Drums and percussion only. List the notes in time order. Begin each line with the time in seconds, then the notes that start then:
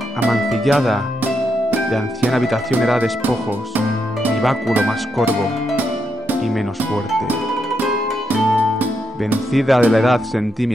0.22 riq
0.72 riq
1.22 riq
1.73 riq
2.23 riq
2.73 riq
3.01 riq
3.24 riq
3.52 riq
3.75 riq
4.25 riq
4.76 riq
5.27 riq
5.79 riq
6.29 riq
6.80 riq
7.30 riq
7.79 riq
8.30 riq
8.58 riq
8.81 riq
9.32 riq
9.83 riq